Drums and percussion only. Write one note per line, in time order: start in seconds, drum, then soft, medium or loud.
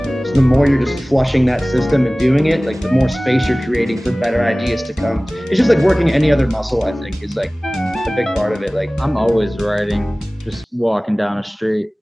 0.04 kick soft
0.04 ride medium
0.35 kick soft
0.35 snare soft
0.35 hi-hat pedal medium
0.35 ride medium
0.54 kick medium
0.54 ride soft
0.66 kick soft
0.66 ride medium
0.97 kick soft
0.97 hi-hat pedal medium
0.97 ride medium
1.28 kick soft
1.28 ride medium
1.47 snare soft
1.58 kick soft
1.58 hi-hat pedal soft
1.58 ride medium
1.78 ride soft
1.89 kick soft
1.89 ride soft
2.20 kick soft
2.20 hi-hat pedal medium
2.20 ride medium
2.38 ride soft
2.51 kick soft
2.51 ride medium
2.61 snare soft
2.72 snare soft
2.81 kick soft
2.81 hi-hat pedal soft
2.81 ride medium
3.00 kick medium
3.00 ride soft
3.12 kick soft
3.12 ride medium
3.43 kick soft
3.43 hi-hat pedal medium
3.43 ride medium
3.62 ride soft
3.74 kick soft
3.74 ride medium
3.85 snare soft
3.95 snare soft
4.05 kick soft
4.05 hi-hat pedal medium
4.05 ride medium
4.24 ride medium
4.36 kick soft
4.66 kick soft
4.66 hi-hat pedal medium
4.66 ride medium
4.85 ride soft
4.97 kick soft
4.97 snare soft
4.97 ride medium
5.16 kick medium
5.28 kick soft
5.28 hi-hat pedal soft
5.28 ride medium
5.47 ride soft
5.59 kick soft
5.59 ride medium
5.78 snare soft
5.89 kick soft
5.89 hi-hat pedal medium
5.89 ride medium
6.08 snare medium
6.08 ride soft
6.20 kick soft
6.20 ride medium
6.39 kick soft
6.39 ride soft
6.50 kick soft
6.50 hi-hat pedal medium
6.50 ride medium
6.69 ride soft
6.81 kick soft
6.81 ride soft
7.12 kick soft
7.12 hi-hat pedal medium
7.12 ride medium
7.31 ride soft
7.43 kick soft
7.43 ride medium
7.74 kick soft
7.74 hi-hat pedal soft
7.74 ride medium
7.85 snare soft
7.93 snare soft
7.93 ride soft
8.05 kick soft
8.05 ride medium
8.36 kick soft
8.36 hi-hat pedal medium
8.36 ride medium
8.55 ride soft
8.67 kick soft
8.67 ride medium
8.98 kick soft
8.98 hi-hat pedal soft
8.98 ride medium
9.28 kick soft
9.28 ride soft
9.59 kick soft
9.59 hi-hat pedal medium
9.59 ride medium
9.78 ride soft
9.90 kick soft
9.90 ride soft
10.21 kick soft
10.21 hi-hat pedal medium
10.21 ride soft
10.40 ride soft
10.52 kick soft
10.52 snare soft
10.52 ride soft